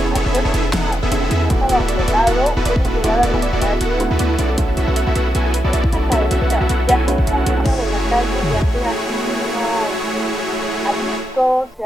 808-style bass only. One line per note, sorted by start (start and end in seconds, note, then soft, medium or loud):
0.00 0.14 E1 medium
0.15 0.24 E1 medium
0.26 0.43 E1 medium
0.45 0.52 E1 medium
0.54 0.71 E1 loud
0.73 1.01 E1 medium
1.03 1.10 E1 medium
1.11 1.29 E1 medium
1.31 1.48 E2 medium
1.50 1.68 D1 medium
1.69 1.78 D1 medium
1.80 1.97 D1 loud
1.99 2.06 D1 medium
2.08 2.25 D1 loud
2.27 2.55 D1 medium
2.57 2.64 D1 medium
2.65 2.83 D1 medium
2.85 3.02 D1 medium
3.04 3.21 D1 medium
3.23 3.31 D1 loud
3.33 3.51 D1 medium
3.53 3.60 D1 medium
3.62 3.79 D1 medium
3.81 4.08 D1 medium
4.10 4.17 D2 medium
4.19 4.37 D2 medium
4.39 4.56 B1 medium
4.58 4.75 B1 medium
4.77 4.85 B1 medium
4.87 5.05 B1 loud
5.07 5.14 B1 medium
5.16 5.33 B1 medium
5.35 5.62 B1 medium
5.64 5.71 B1 medium
5.73 5.91 B1 medium
5.92 6.10 B1 medium
6.12 6.29 B1 medium
6.31 6.39 B1 medium
6.41 6.58 B1 medium
6.60 6.68 B1 medium
6.69 6.87 B1 medium
6.89 7.16 B1 medium
7.18 7.25 B1 medium
7.27 7.44 B1 medium
7.46 7.64 B1 medium
7.66 8.77 F#1 medium